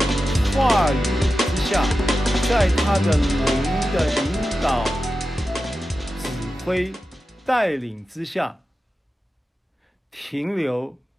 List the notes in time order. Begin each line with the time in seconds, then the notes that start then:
Already playing: F#1 A3 C#4 D4 B4
0.00 snare, closed hi-hat, ride
0.09 snare, closed hi-hat, ride
0.18 F#1, closed hi-hat, ride
0.27 snare, closed hi-hat
0.35 G1 G3 F#4, kick, closed hi-hat, ride
0.44 snare
0.52 closed hi-hat, ride
0.61 ride
0.69 snare, closed hi-hat, ride
0.79 closed hi-hat
0.87 closed hi-hat, ride
1.04 B1, closed hi-hat, ride
1.21 D1, kick, snare, closed hi-hat, ride, high bongo
1.31 closed hi-hat, ride
1.39 snare, closed hi-hat, ride
1.48 kick, closed hi-hat
1.57 G1, closed hi-hat, ride
1.65 snare, closed hi-hat
1.74 G1, closed hi-hat, ride
1.82 snare
1.91 kick, cross-stick, closed hi-hat, ride
1.99 high bongo
2.08 snare, closed hi-hat, ride
2.17 closed hi-hat, ride
2.26 cross-stick, snare, open hi-hat, ride
2.34 snare, ride
2.43 G1, snare, closed hi-hat, ride
2.52 ride
2.60 kick, snare, closed hi-hat, ride
2.69 D2, closed hi-hat, ride
2.78 snare, closed hi-hat, ride
2.87 closed hi-hat
2.95 G2, closed hi-hat, ride
3.04 closed hi-hat
3.12 E1 E3 F#4 G4, kick, closed hi-hat, ride
3.22 snare
3.30 closed hi-hat, ride
3.38 E5, ride
3.47 snare, closed hi-hat, ride
3.56 closed hi-hat
3.64 F#5, closed hi-hat, ride
3.82 G1, closed hi-hat, ride
3.99 B1 D5, kick, snare, closed hi-hat, ride, high bongo
4.08 snare, closed hi-hat, ride
4.12 snare, ride
4.16 snare, closed hi-hat, ride
4.25 kick, closed hi-hat
4.34 E1 E5, closed hi-hat, ride
4.42 snare, closed hi-hat
4.51 E1, closed hi-hat, ride
4.61 snare
4.69 cross-stick, closed hi-hat, ride
4.77 A5, high bongo
4.85 snare, closed hi-hat, ride
4.95 closed hi-hat, ride
5.03 F#5, open hi-hat, ride
5.12 ride
5.21 E1, closed hi-hat, ride
5.38 kick, snare, closed hi-hat, ride
5.47 B1 E5, closed hi-hat, ride
5.55 snare, closed hi-hat, ride
5.64 snare, closed hi-hat, ride
5.72 E2, closed hi-hat, ride
5.81 snare, closed hi-hat
5.90 F#1 E3 C#4 F#4 B4, kick, closed hi-hat, ride
5.99 snare
6.07 closed hi-hat, ride
6.17 ride
6.25 snare, closed hi-hat, ride
6.33 closed hi-hat
6.42 closed hi-hat, ride
6.59 B1, closed hi-hat, ride
6.76 C#2, kick, closed hi-hat, ride, high bongo
6.86 closed hi-hat
6.94 snare, closed hi-hat, ride
7.02 kick, closed hi-hat, ride
7.11 F#1, snare, closed hi-hat, ride
7.20 closed hi-hat
7.28 A1 A3 G4, closed hi-hat, ride
7.38 snare
7.46 kick, cross-stick, snare, closed hi-hat, ride
7.55 snare, ride, high bongo
7.63 snare, closed hi-hat, ride
7.72 snare, closed hi-hat, ride
7.81 cross-stick, open hi-hat, ride
7.89 ride
7.98 E1, closed hi-hat, ride
8.15 A1, kick, snare, closed hi-hat, ride, high bongo
8.24 closed hi-hat, ride
8.32 snare, closed hi-hat, open hi-hat
8.42 closed hi-hat
8.50 E1, closed hi-hat, ride
8.59 snare, closed hi-hat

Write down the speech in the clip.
话语之下，在他的灵的引导、指挥、带领之下，停留